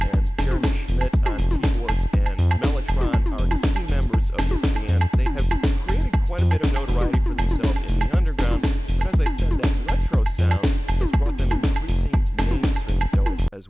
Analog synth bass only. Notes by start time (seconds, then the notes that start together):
0.39 F1
0.89 F1
1.39 F1
1.89 F1
2.38 F2
2.88 F1
3.38 F1
3.88 F1
4.38 F1
4.88 F2
5.38 F1
5.88 F1
6.38 F2
6.88 F1
7.38 F1
7.88 F1
8.38 F1
8.88 F1
9.38 F1
9.88 F1
10.38 F2
10.88 F1
11.38 F1
11.88 F1
12.38 F1
12.88 F1
13.38 F1